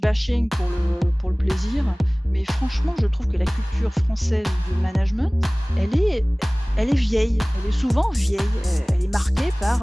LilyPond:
<<
  \new Staff \with { instrumentName = "Analog synth bass" } { \clef bass \time 4/4 \key c \minor \tempo 4 = 122 r8 c,16 r8. c,16 r8. c,16 c,16 r8 c,16 r16 | r8 c,16 r8. bes,,16 r8. c,16 c,16 r8 c,16 r16 | r8 ees,16 r8. ees,16 r8. ees,16 ees,16 r8 ees,16 r16 | r8 bes,,16 r8. aes,,16 r8. bes,,16 bes,,16 r8 bes,,16 r16 |
r8 c,16 r8. c,16 r8. c,16 c,16 r8 c,16 r16 | }
  \new DrumStaff \with { instrumentName = "Drums" } \drummode { \time 4/4 bd4 <hc bd>4 bd4 <hc bd>4 | bd4 <hc bd>4 bd4 <hc bd>4 | bd4 <hc bd>4 bd4 <hc bd>4 | bd4 <hc bd>4 bd4 <hc bd>4 |
<hh bd>16 hh16 hho16 hh16 <hc hh bd>8 hho16 hh16 <hh bd>16 hh16 hho16 hh16 <hc hh bd>16 hh16 hho16 hh16 | }
>>